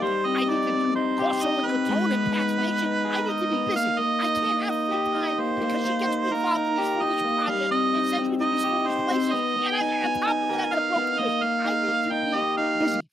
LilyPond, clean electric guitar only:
\new Staff \with { instrumentName = "Clean electric guitar" } { \time 4/4 \key ees \major \tempo 4 = 129 g8 c'8 ees'8 c'8 ees'8 g'8 ees'8 c'8 | aes8 ces'8 ees'8 ces'8 ees'8 aes'16 bes'16 ees'8 ces'8 | bes8 bes8 ees'8 bes8 ees'8 g'8 ees'8 bes8 | bes8 bes8 ees'8 bes8 ees'8 g'8 ees'8 bes8 |
g8 c'8 ees'8 c'8 ees'8 g'8 ees'8 c'8 | ces'8 ces'8 ees'8 ces'8 ees'8 bes'8 ees'8 ces'8 | bes8 bes8 ees'8 bes8 ees'8 g'8 ees'8 bes8 | }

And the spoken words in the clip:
I need to do Corso and Catone and Pat's Nation. I need to be busy. I can't have free time because she gets me involved in these foolish projects and sends me to these foolish places. And I, on top of it, I got a broken wrist. I need to be busy.